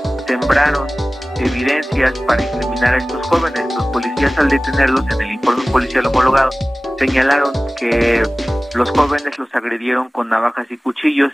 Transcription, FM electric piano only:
X:1
M:4/4
L:1/16
Q:"Swing 16ths" 1/4=128
K:Edor
V:1 name="FM electric piano"
[DGAB] z4 [DGAB] z2 [DGAB] z2 [DGAB] z4 | [FGAB]4- [FGAB] [FGAB] z4 [FGAB] z3 [FGAd] z | [DABc] z4 [DABc] z2 [DABc] z2 [DABc] z4 | [EFGc]4- [EFGc] [EFGc] z4 [EFGc] z3 [DGAc] z |
[DGAB] z4 [DGAB] z2 [DGAB] z2 [DGAB] z4 |]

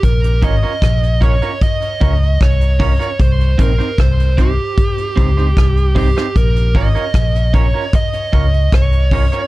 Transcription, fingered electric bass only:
X:1
M:4/4
L:1/16
Q:1/4=76
K:Bbdor
V:1 name="Fingered electric bass" clef=bass
B,,,2 A,,, z B,,,3 z3 D,,2 C,,3 z | C,,2 B,,, z C,,3 z3 D,,2 C,,3 z | B,,,2 A,,, z B,,,3 z3 D,,2 C,,3 z |]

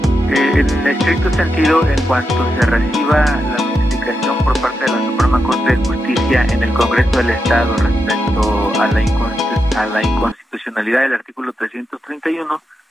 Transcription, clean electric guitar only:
X:1
M:4/4
L:1/16
Q:1/4=93
K:C#m
V:1 name="Clean electric guitar"
z2 [G,B,FB] z3 [G,B,FB] z3 [G,B,FB] z3 [G,B,FB] z | z2 [A,CEB] z3 [A,CEB] z3 [A,CEB] z3 [A,CEB] z | z2 [B,EGB] z3 [B,EGB] z3 [B,EGB] z3 [B,EGB] z | z2 [B,EGB] z3 [B,EGB] z3 [B,EGB] z3 [B,EGB] z |]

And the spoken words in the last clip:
Eh, en estricto sentido, en cuanto se reciba la notificación por parte de la Suprema Corte de Justicia en el Congreso del Estado respecto a la, a la inconstitucionalidad del artículo 331,